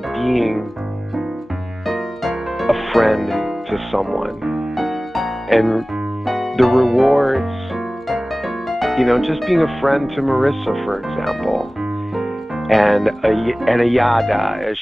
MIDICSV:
0, 0, Header, 1, 2, 480
1, 0, Start_track
1, 0, Tempo, 366524
1, 42, Time_signature, 4, 2, 24, 8
1, 19169, End_track
2, 0, Start_track
2, 0, Title_t, "Grand piano"
2, 0, Program_c, 0, 0
2, 42, Note_on_c, 0, 73, 73
2, 48, Note_on_c, 0, 37, 68
2, 65, Note_on_c, 0, 65, 53
2, 68, Note_on_c, 0, 68, 52
2, 460, Note_off_c, 0, 37, 0
2, 488, Note_off_c, 0, 73, 0
2, 514, Note_on_c, 0, 53, 52
2, 518, Note_on_c, 0, 59, 49
2, 526, Note_on_c, 0, 61, 50
2, 526, Note_on_c, 0, 63, 57
2, 844, Note_off_c, 0, 53, 0
2, 846, Note_off_c, 0, 59, 0
2, 850, Note_off_c, 0, 61, 0
2, 850, Note_off_c, 0, 63, 0
2, 960, Note_off_c, 0, 65, 0
2, 962, Note_off_c, 0, 68, 0
2, 996, Note_on_c, 0, 32, 65
2, 1412, Note_off_c, 0, 32, 0
2, 1477, Note_on_c, 0, 53, 51
2, 1480, Note_on_c, 0, 59, 51
2, 1482, Note_on_c, 0, 61, 50
2, 1492, Note_on_c, 0, 63, 57
2, 1805, Note_off_c, 0, 53, 0
2, 1806, Note_off_c, 0, 59, 0
2, 1807, Note_off_c, 0, 61, 0
2, 1812, Note_off_c, 0, 63, 0
2, 1962, Note_on_c, 0, 42, 69
2, 2374, Note_off_c, 0, 42, 0
2, 2431, Note_on_c, 0, 75, 89
2, 2432, Note_on_c, 0, 54, 55
2, 2435, Note_on_c, 0, 58, 50
2, 2442, Note_on_c, 0, 65, 59
2, 2448, Note_on_c, 0, 70, 63
2, 2761, Note_off_c, 0, 54, 0
2, 2762, Note_off_c, 0, 58, 0
2, 2766, Note_off_c, 0, 65, 0
2, 2912, Note_on_c, 0, 77, 101
2, 2913, Note_off_c, 0, 70, 0
2, 2919, Note_on_c, 0, 53, 70
2, 2922, Note_on_c, 0, 37, 70
2, 2927, Note_off_c, 0, 75, 0
2, 2933, Note_on_c, 0, 70, 71
2, 2937, Note_on_c, 0, 73, 74
2, 2982, Note_off_c, 0, 77, 0
2, 3227, Note_on_c, 0, 72, 77
2, 3331, Note_off_c, 0, 53, 0
2, 3333, Note_off_c, 0, 37, 0
2, 3376, Note_off_c, 0, 73, 0
2, 3395, Note_off_c, 0, 70, 0
2, 3395, Note_on_c, 0, 73, 86
2, 3399, Note_on_c, 0, 54, 56
2, 3401, Note_off_c, 0, 72, 0
2, 3407, Note_on_c, 0, 58, 49
2, 3408, Note_on_c, 0, 65, 58
2, 3415, Note_on_c, 0, 70, 58
2, 3723, Note_off_c, 0, 54, 0
2, 3727, Note_off_c, 0, 58, 0
2, 3840, Note_off_c, 0, 73, 0
2, 3847, Note_off_c, 0, 65, 0
2, 3850, Note_off_c, 0, 70, 0
2, 3852, Note_on_c, 0, 75, 96
2, 3872, Note_on_c, 0, 41, 69
2, 3873, Note_on_c, 0, 68, 64
2, 3873, Note_on_c, 0, 71, 69
2, 3877, Note_on_c, 0, 53, 70
2, 4286, Note_off_c, 0, 41, 0
2, 4289, Note_off_c, 0, 53, 0
2, 4329, Note_on_c, 0, 77, 79
2, 4333, Note_off_c, 0, 71, 0
2, 4334, Note_off_c, 0, 68, 0
2, 4346, Note_on_c, 0, 53, 54
2, 4347, Note_on_c, 0, 56, 50
2, 4353, Note_on_c, 0, 71, 60
2, 4354, Note_on_c, 0, 68, 58
2, 4356, Note_off_c, 0, 75, 0
2, 4357, Note_on_c, 0, 63, 57
2, 4675, Note_off_c, 0, 53, 0
2, 4675, Note_off_c, 0, 56, 0
2, 4680, Note_off_c, 0, 63, 0
2, 4797, Note_off_c, 0, 71, 0
2, 4827, Note_on_c, 0, 34, 69
2, 5242, Note_off_c, 0, 34, 0
2, 5295, Note_on_c, 0, 56, 53
2, 5304, Note_on_c, 0, 58, 48
2, 5304, Note_on_c, 0, 62, 57
2, 5554, Note_off_c, 0, 77, 0
2, 5566, Note_off_c, 0, 68, 0
2, 5628, Note_off_c, 0, 56, 0
2, 5632, Note_off_c, 0, 62, 0
2, 5633, Note_off_c, 0, 58, 0
2, 5784, Note_on_c, 0, 51, 67
2, 5785, Note_on_c, 0, 39, 68
2, 6199, Note_off_c, 0, 51, 0
2, 6200, Note_off_c, 0, 39, 0
2, 6248, Note_on_c, 0, 78, 78
2, 6258, Note_on_c, 0, 54, 55
2, 6261, Note_on_c, 0, 63, 58
2, 6262, Note_on_c, 0, 61, 50
2, 6271, Note_on_c, 0, 70, 58
2, 6274, Note_on_c, 0, 73, 55
2, 6588, Note_off_c, 0, 54, 0
2, 6590, Note_off_c, 0, 61, 0
2, 6590, Note_off_c, 0, 63, 0
2, 6739, Note_on_c, 0, 34, 68
2, 6744, Note_off_c, 0, 78, 0
2, 6745, Note_on_c, 0, 82, 99
2, 6752, Note_off_c, 0, 73, 0
2, 6764, Note_on_c, 0, 78, 69
2, 6772, Note_on_c, 0, 73, 69
2, 7156, Note_off_c, 0, 34, 0
2, 7175, Note_off_c, 0, 70, 0
2, 7226, Note_on_c, 0, 54, 54
2, 7230, Note_on_c, 0, 61, 51
2, 7231, Note_off_c, 0, 73, 0
2, 7232, Note_on_c, 0, 80, 71
2, 7235, Note_on_c, 0, 63, 62
2, 7239, Note_off_c, 0, 82, 0
2, 7251, Note_on_c, 0, 73, 52
2, 7551, Note_off_c, 0, 54, 0
2, 7553, Note_off_c, 0, 61, 0
2, 7556, Note_off_c, 0, 63, 0
2, 7661, Note_off_c, 0, 78, 0
2, 7674, Note_off_c, 0, 80, 0
2, 7684, Note_off_c, 0, 73, 0
2, 7709, Note_on_c, 0, 44, 70
2, 8121, Note_off_c, 0, 44, 0
2, 8183, Note_on_c, 0, 56, 54
2, 8187, Note_on_c, 0, 59, 50
2, 8194, Note_on_c, 0, 66, 62
2, 8210, Note_on_c, 0, 78, 81
2, 8213, Note_on_c, 0, 71, 59
2, 8214, Note_on_c, 0, 75, 61
2, 8509, Note_off_c, 0, 56, 0
2, 8512, Note_off_c, 0, 59, 0
2, 8515, Note_off_c, 0, 66, 0
2, 8643, Note_off_c, 0, 78, 0
2, 8645, Note_off_c, 0, 71, 0
2, 8646, Note_off_c, 0, 75, 0
2, 8670, Note_on_c, 0, 43, 72
2, 8673, Note_on_c, 0, 81, 101
2, 8677, Note_on_c, 0, 59, 68
2, 8685, Note_on_c, 0, 77, 70
2, 8688, Note_on_c, 0, 74, 71
2, 9081, Note_off_c, 0, 43, 0
2, 9085, Note_off_c, 0, 59, 0
2, 9114, Note_off_c, 0, 81, 0
2, 9137, Note_on_c, 0, 57, 54
2, 9139, Note_on_c, 0, 59, 49
2, 9140, Note_on_c, 0, 64, 50
2, 9142, Note_on_c, 0, 65, 52
2, 9143, Note_on_c, 0, 79, 79
2, 9149, Note_off_c, 0, 74, 0
2, 9149, Note_on_c, 0, 67, 59
2, 9164, Note_on_c, 0, 71, 52
2, 9169, Note_on_c, 0, 74, 55
2, 9466, Note_off_c, 0, 57, 0
2, 9467, Note_off_c, 0, 59, 0
2, 9468, Note_off_c, 0, 64, 0
2, 9469, Note_off_c, 0, 65, 0
2, 9472, Note_off_c, 0, 67, 0
2, 9581, Note_off_c, 0, 77, 0
2, 9589, Note_off_c, 0, 79, 0
2, 9600, Note_off_c, 0, 71, 0
2, 9603, Note_off_c, 0, 74, 0
2, 9618, Note_on_c, 0, 58, 74
2, 9623, Note_on_c, 0, 42, 71
2, 10034, Note_off_c, 0, 58, 0
2, 10038, Note_off_c, 0, 42, 0
2, 10081, Note_on_c, 0, 73, 74
2, 10091, Note_on_c, 0, 54, 55
2, 10097, Note_on_c, 0, 58, 52
2, 10105, Note_on_c, 0, 65, 58
2, 10109, Note_on_c, 0, 70, 57
2, 10424, Note_off_c, 0, 54, 0
2, 10427, Note_off_c, 0, 58, 0
2, 10430, Note_off_c, 0, 65, 0
2, 10573, Note_on_c, 0, 77, 96
2, 10575, Note_off_c, 0, 70, 0
2, 10579, Note_off_c, 0, 73, 0
2, 10593, Note_on_c, 0, 37, 69
2, 10595, Note_on_c, 0, 70, 66
2, 10599, Note_on_c, 0, 73, 64
2, 10644, Note_off_c, 0, 77, 0
2, 10879, Note_on_c, 0, 75, 82
2, 11003, Note_off_c, 0, 37, 0
2, 11027, Note_off_c, 0, 73, 0
2, 11046, Note_on_c, 0, 73, 82
2, 11048, Note_on_c, 0, 54, 55
2, 11053, Note_on_c, 0, 58, 50
2, 11057, Note_on_c, 0, 65, 62
2, 11061, Note_off_c, 0, 75, 0
2, 11342, Note_off_c, 0, 73, 0
2, 11354, Note_on_c, 0, 77, 89
2, 11383, Note_off_c, 0, 54, 0
2, 11385, Note_off_c, 0, 58, 0
2, 11387, Note_off_c, 0, 65, 0
2, 11497, Note_off_c, 0, 70, 0
2, 11539, Note_off_c, 0, 77, 0
2, 11543, Note_on_c, 0, 35, 71
2, 11545, Note_on_c, 0, 78, 100
2, 11566, Note_on_c, 0, 75, 74
2, 11572, Note_on_c, 0, 69, 74
2, 11958, Note_off_c, 0, 35, 0
2, 11991, Note_off_c, 0, 78, 0
2, 12016, Note_on_c, 0, 57, 57
2, 12016, Note_on_c, 0, 59, 52
2, 12022, Note_on_c, 0, 63, 63
2, 12024, Note_on_c, 0, 61, 52
2, 12312, Note_off_c, 0, 75, 0
2, 12332, Note_on_c, 0, 75, 85
2, 12347, Note_off_c, 0, 57, 0
2, 12347, Note_off_c, 0, 59, 0
2, 12350, Note_off_c, 0, 63, 0
2, 12351, Note_off_c, 0, 61, 0
2, 12467, Note_off_c, 0, 69, 0
2, 12491, Note_off_c, 0, 75, 0
2, 12504, Note_on_c, 0, 39, 69
2, 12508, Note_on_c, 0, 73, 73
2, 12528, Note_on_c, 0, 67, 54
2, 12531, Note_on_c, 0, 64, 53
2, 12920, Note_off_c, 0, 39, 0
2, 12983, Note_on_c, 0, 52, 53
2, 12987, Note_on_c, 0, 61, 48
2, 12990, Note_on_c, 0, 55, 49
2, 12994, Note_on_c, 0, 63, 57
2, 13245, Note_off_c, 0, 73, 0
2, 13312, Note_off_c, 0, 52, 0
2, 13314, Note_off_c, 0, 61, 0
2, 13315, Note_off_c, 0, 55, 0
2, 13317, Note_off_c, 0, 63, 0
2, 13426, Note_off_c, 0, 67, 0
2, 13427, Note_off_c, 0, 64, 0
2, 13461, Note_on_c, 0, 44, 65
2, 13463, Note_on_c, 0, 60, 68
2, 13879, Note_off_c, 0, 44, 0
2, 13880, Note_off_c, 0, 60, 0
2, 13959, Note_on_c, 0, 53, 52
2, 13965, Note_on_c, 0, 70, 64
2, 13967, Note_on_c, 0, 58, 45
2, 13968, Note_on_c, 0, 56, 50
2, 13968, Note_on_c, 0, 60, 56
2, 14281, Note_off_c, 0, 53, 0
2, 14285, Note_off_c, 0, 56, 0
2, 14285, Note_off_c, 0, 58, 0
2, 14285, Note_off_c, 0, 60, 0
2, 14405, Note_off_c, 0, 70, 0
2, 14446, Note_on_c, 0, 72, 68
2, 14449, Note_on_c, 0, 39, 68
2, 14739, Note_off_c, 0, 72, 0
2, 14753, Note_on_c, 0, 75, 84
2, 14856, Note_off_c, 0, 39, 0
2, 14911, Note_on_c, 0, 53, 50
2, 14912, Note_on_c, 0, 58, 47
2, 14916, Note_on_c, 0, 56, 47
2, 14918, Note_on_c, 0, 60, 54
2, 15195, Note_off_c, 0, 75, 0
2, 15239, Note_off_c, 0, 53, 0
2, 15239, Note_off_c, 0, 58, 0
2, 15241, Note_off_c, 0, 56, 0
2, 15242, Note_off_c, 0, 60, 0
2, 15397, Note_on_c, 0, 44, 72
2, 15810, Note_off_c, 0, 44, 0
2, 15875, Note_on_c, 0, 54, 51
2, 15882, Note_on_c, 0, 60, 55
2, 15883, Note_on_c, 0, 56, 48
2, 15903, Note_on_c, 0, 70, 72
2, 16202, Note_off_c, 0, 54, 0
2, 16205, Note_off_c, 0, 60, 0
2, 16206, Note_off_c, 0, 56, 0
2, 16336, Note_off_c, 0, 70, 0
2, 16364, Note_on_c, 0, 39, 69
2, 16377, Note_on_c, 0, 72, 67
2, 16668, Note_off_c, 0, 72, 0
2, 16677, Note_on_c, 0, 75, 92
2, 16776, Note_off_c, 0, 39, 0
2, 16847, Note_on_c, 0, 54, 52
2, 16849, Note_on_c, 0, 56, 46
2, 16854, Note_on_c, 0, 60, 59
2, 17119, Note_off_c, 0, 75, 0
2, 17169, Note_off_c, 0, 54, 0
2, 17170, Note_off_c, 0, 56, 0
2, 17172, Note_off_c, 0, 60, 0
2, 17327, Note_on_c, 0, 37, 72
2, 17329, Note_on_c, 0, 53, 68
2, 17738, Note_off_c, 0, 37, 0
2, 17739, Note_off_c, 0, 53, 0
2, 17803, Note_on_c, 0, 60, 50
2, 17805, Note_on_c, 0, 53, 55
2, 17809, Note_on_c, 0, 61, 61
2, 17835, Note_on_c, 0, 73, 70
2, 18128, Note_off_c, 0, 60, 0
2, 18129, Note_off_c, 0, 53, 0
2, 18132, Note_off_c, 0, 61, 0
2, 18265, Note_off_c, 0, 73, 0
2, 18281, Note_on_c, 0, 32, 67
2, 18303, Note_on_c, 0, 75, 72
2, 18593, Note_off_c, 0, 75, 0
2, 18596, Note_on_c, 0, 77, 84
2, 18696, Note_off_c, 0, 32, 0
2, 18764, Note_on_c, 0, 53, 53
2, 18778, Note_on_c, 0, 60, 50
2, 18779, Note_on_c, 0, 61, 59
2, 19041, Note_off_c, 0, 77, 0
2, 19090, Note_off_c, 0, 53, 0
2, 19097, Note_off_c, 0, 60, 0
2, 19098, Note_off_c, 0, 61, 0
2, 19169, End_track
0, 0, End_of_file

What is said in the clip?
being a friend to someone. And the rewards you know just being a friend to marissa for example and a and a yada as